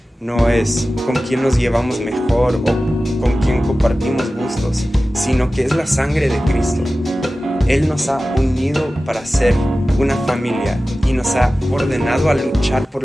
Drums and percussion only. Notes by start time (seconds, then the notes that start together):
0.39 kick, closed hi-hat, muted conga
0.77 closed hi-hat, muted conga
0.97 closed hi-hat
1.15 cross-stick, closed hi-hat, high conga
1.36 closed hi-hat
1.53 kick, closed hi-hat, low conga
1.74 closed hi-hat
1.90 closed hi-hat
2.29 kick, closed hi-hat, muted conga, low conga
2.49 closed hi-hat
2.66 cross-stick, closed hi-hat, high conga
2.88 high conga
3.05 closed hi-hat
3.25 kick, closed hi-hat
3.42 kick, closed hi-hat, muted conga
3.63 closed hi-hat
3.80 kick, closed hi-hat, muted conga
4.00 closed hi-hat
4.18 cross-stick, closed hi-hat, high conga
4.56 closed hi-hat, low conga
4.78 closed hi-hat
4.94 kick, closed hi-hat
5.33 kick, cross-stick, closed hi-hat, muted conga, low conga
5.52 closed hi-hat
5.69 cross-stick, closed hi-hat, high conga
5.92 high conga
6.09 open hi-hat
6.30 closed hi-hat
6.47 kick, closed hi-hat, muted conga
6.85 closed hi-hat, muted conga
7.05 closed hi-hat
7.23 cross-stick, closed hi-hat, high conga
7.61 kick, closed hi-hat, muted conga, low conga
7.82 closed hi-hat
7.98 closed hi-hat
8.19 closed hi-hat
8.37 kick, closed hi-hat, muted conga, low conga
8.56 closed hi-hat
8.74 cross-stick, closed hi-hat, high conga
8.96 high conga
9.13 closed hi-hat
9.34 kick, closed hi-hat
9.51 kick, closed hi-hat, muted conga
9.89 kick, closed hi-hat, muted conga
10.09 closed hi-hat
10.27 cross-stick, closed hi-hat, high conga
10.66 closed hi-hat, low conga
10.87 closed hi-hat
11.03 kick, closed hi-hat
11.26 cross-stick
11.41 kick, closed hi-hat, muted conga, low conga
11.61 closed hi-hat
11.78 cross-stick, closed hi-hat, high conga
12.00 closed hi-hat, high conga
12.17 closed hi-hat
12.38 closed hi-hat
12.55 kick, closed hi-hat, muted conga
12.75 closed hi-hat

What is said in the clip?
no es con quién nos llevamos mejor o con quien compartimos gustos, sino que es la sangre de Cristo. Él nos ha unido para ser una familia y nos ha ordenado a luchar por